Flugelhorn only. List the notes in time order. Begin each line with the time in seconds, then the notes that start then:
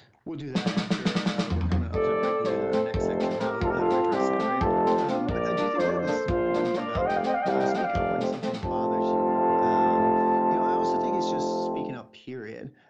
1.96 D5
2.47 C5
2.96 C5
3.40 A#4
3.65 A4
3.71 A#4
3.80 A4
4.13 G4
4.62 A4
5.09 F4
5.28 D5
5.79 C5
5.89 D5
5.98 C5
6.33 C5
6.78 D5
6.97 F5
7.07 G5
7.16 F5
7.26 G5
7.34 F5
7.41 G5
7.49 F5
7.58 G5
7.68 F5
7.76 G5
7.84 F5
8.65 A5